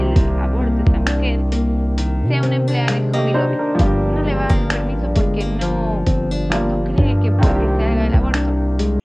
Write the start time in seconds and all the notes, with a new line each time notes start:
Already playing: C2 C3 D#3 A#3 C4 D4 D#4 G4 A#5
0.16 C2 C3, kick, closed hi-hat
0.61 A#3
0.87 C2, kick
1.07 D4, finger snap, closed hi-hat
1.52 A#3, closed hi-hat
1.97 D#3, closed hi-hat
2.22 C3
2.43 C4, closed hi-hat
2.68 D4
2.88 G#3, finger snap, closed hi-hat
3.13 A#3 G4 D#5
3.34 D4 D#4 C5
3.59 D4 A#4
3.75 F3 G3
3.79 G1 G2 A#3 D4, kick, closed hi-hat
3.85 G4
4.25 G#3
4.50 G1 A#3, kick
4.70 D4, finger snap, closed hi-hat
4.95 A#1
5.16 G1 G#3, kick, closed hi-hat
5.40 A#3
5.61 F3, closed hi-hat
6.07 G1 C4, kick, closed hi-hat
6.31 D4
6.50 F3 G3 A#3 D4, finger snap, closed hi-hat
6.55 F4
6.98 G2 D4, kick
7.39 D#3 A#3
7.43 C2 C3 C4 D4, kick, closed hi-hat
7.49 F4
7.55 G4
7.88 A#3
8.14 C2, kick
8.34 D4, finger snap, closed hi-hat
8.79 G#3, closed hi-hat